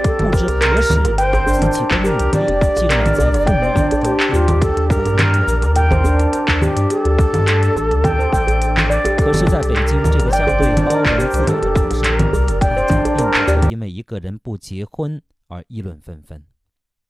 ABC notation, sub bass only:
X:1
M:4/4
L:1/16
Q:1/4=105
K:Gm
V:1 name="Sub bass" clef=bass
z G,,, z C,,3 D,, G,,,4- G,,, z G,,, z C,, | z F,,, z B,,,3 C,, F,,,3 A,,, z3 E,,2- | E,, E,, z G,,3 B,,, E,,4- E,, z E,, z G,, | z D,, z G,,3 A,,, D,,3 A,,,4- A,,, z |
z G,,, z C,,3 D,, G,,,4- G,,, z G,,, z C,, | z F,,, z B,,,3 C,, F,,,3 A,,, z3 E,,2 |]